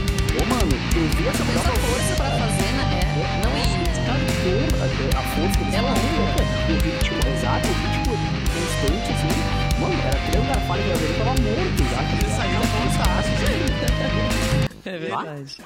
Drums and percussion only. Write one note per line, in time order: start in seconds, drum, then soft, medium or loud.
0.08 kick medium
0.08 crash medium
0.19 kick medium
0.29 kick medium
0.39 kick medium
0.50 snare loud
0.50 crash medium
0.60 kick loud
0.71 kick medium
0.91 kick loud
0.91 crash medium
1.12 kick loud
1.34 snare loud
1.34 crash medium
1.56 snare medium
1.65 floor tom medium
1.75 kick loud
1.75 crash loud
1.75 china medium
2.18 kick medium
2.18 china medium
2.59 snare loud
2.59 china medium
3.02 kick loud
3.02 china medium
3.43 kick loud
3.43 china medium
3.64 kick medium
3.85 kick medium
3.85 china medium
4.28 snare loud
4.28 china medium
4.70 kick loud
4.70 china medium
5.11 kick loud
5.11 china medium
5.54 kick medium
5.54 china medium
5.96 snare loud
5.96 china medium
6.38 kick loud
6.38 china medium
6.80 kick loud
6.80 china medium
7.01 kick loud
7.22 kick medium
7.22 china medium
7.63 snare loud
7.63 china medium
8.05 kick medium
8.05 china medium
8.46 kick loud
8.46 crash loud
8.46 china medium
8.88 kick medium
8.88 china medium
9.30 snare loud
9.30 china medium
9.71 kick loud
9.71 china medium
10.12 kick loud
10.12 china medium
10.33 kick medium
10.54 kick medium
10.54 china medium
10.95 snare loud
10.95 china medium
11.36 kick loud
11.36 china medium
11.77 kick loud
11.77 china medium
12.21 kick medium
12.21 china medium
12.63 snare loud
12.63 china medium
13.05 kick medium
13.05 china medium
13.46 kick loud
13.46 china medium
13.68 kick medium
13.88 kick medium
13.88 china medium
14.30 snare medium
14.42 snare medium
14.52 high tom medium
14.62 high tom medium